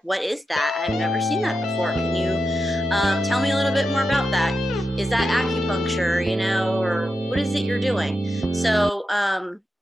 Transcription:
0.57 0.92 E5 medium
0.88 1.93 A2 medium
0.88 5.16 C4 medium
0.88 5.16 G4 medium
0.88 5.16 A4 medium
0.93 1.46 G5 loud
1.46 1.64 F5 loud
1.64 1.96 E5 medium
1.95 3.00 E2 medium
1.95 3.04 E5 medium
3.03 4.08 G2 medium
3.03 3.72 E5 medium
3.76 4.09 D5 medium
4.12 5.16 C2 medium
4.12 4.80 C5 medium
5.19 6.23 E2 medium
5.19 8.89 A3 medium
5.19 8.89 C4 medium
5.19 8.89 G4 medium
5.19 5.96 A4 medium
6.27 7.31 A2 medium
7.35 8.39 G2 medium
8.43 8.89 F2 medium

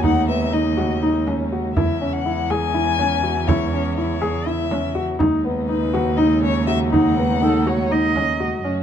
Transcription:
0.00 1.77 D#2 medium
0.00 5.17 C#3 soft
0.00 5.18 G#3 soft
0.00 1.73 A3 medium
0.00 1.73 D#4 medium
0.00 0.22 D#4 medium
0.00 frame drum soft
0.05 0.27 F#5 medium
0.28 0.46 B3 medium
0.28 0.55 E5 medium
0.53 0.71 D#4 medium
0.53 1.27 D#5 medium
0.77 0.96 F#4 medium
0.77 frame drum soft
1.02 1.21 D#4 medium
1.27 1.45 C#4 medium
1.27 frame drum soft
1.52 1.70 F#4 medium
1.75 5.21 E2 medium
1.75 1.95 E4 medium
1.75 5.18 E4 medium
1.75 2.14 E5 medium
1.75 frame drum medium
2.01 2.19 C#4 medium
2.13 2.51 F#5 medium
2.26 2.44 E4 medium
2.50 2.69 G#4 medium
2.50 3.49 G#5 loud
2.50 frame drum soft
2.74 2.93 E4 medium
2.99 3.17 C#4 medium
2.99 frame drum soft
3.23 3.42 F#4 medium
3.23 frame drum soft
3.48 3.67 E4 medium
3.48 3.97 C#5 medium
3.48 frame drum medium
3.73 3.92 C#4 medium
3.97 4.16 E4 medium
3.97 4.50 C#5 medium
4.22 4.40 G#4 medium
4.22 frame drum soft
4.46 4.65 E4 medium
4.46 5.03 E5 medium
4.71 4.90 C#4 medium
4.71 frame drum medium
4.95 5.14 F#4 medium
4.95 frame drum soft
5.19 8.61 D#2 medium
5.19 8.62 C#3 medium
5.19 8.62 G#3 medium
5.19 8.62 A3 medium
5.19 5.38 D#4 medium
5.19 8.62 D#4 medium
5.19 frame drum medium
5.44 5.63 B3 medium
5.69 5.88 D#4 medium
5.69 6.18 B4 medium
5.94 6.12 F#4 medium
5.94 frame drum soft
6.17 6.37 D#4 medium
6.17 6.42 D#5 medium
6.43 6.62 C#4 medium
6.43 6.66 C#5 medium
6.67 6.86 F#4 medium
6.67 6.78 E5 medium
6.67 frame drum soft
6.91 7.11 D#4 medium
6.91 8.11 F#5 medium
6.91 frame drum soft
7.17 7.36 B3 medium
7.42 7.60 D#4 medium
7.42 7.69 A4 medium
7.66 7.85 F#4 medium
7.66 7.93 C#5 medium
7.66 frame drum soft
7.91 8.10 D#4 medium
7.91 8.66 D#5 medium
8.16 8.34 C#4 medium
8.16 frame drum soft
8.40 8.59 F#4 medium
8.40 frame drum soft
8.64 8.83 F#2 medium
8.64 8.83 C#3 medium
8.64 8.83 A3 soft
8.64 8.83 C#4 medium
8.64 8.83 F#4 medium

